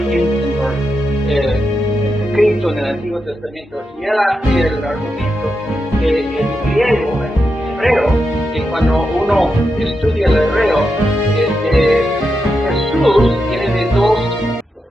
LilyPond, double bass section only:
\new Staff \with { instrumentName = "Double bass section" } { \clef bass \time 6/8 \key aes \major \tempo 4. = 82 des,2. | aes,,2. | r2. | aes,,8 r8 aes,,8 aes,,8 aes,,8 aes,,8 |
des,8 r8 des,8 des,8 des,8 des,8 | ees,8 r8 ees,8 ees,8 ees,8 ees,8 | ees,8 r8 ees,8 ees,8 ees,8 ees,8 | aes,,8 r8 aes,,8 aes,,8 aes,,8 aes,,8 |
des,8 r8 des,8 des,8 des,8 des,8 | bes,,8 r8 bes,,8 bes,,8 bes,,8 bes,,8 | }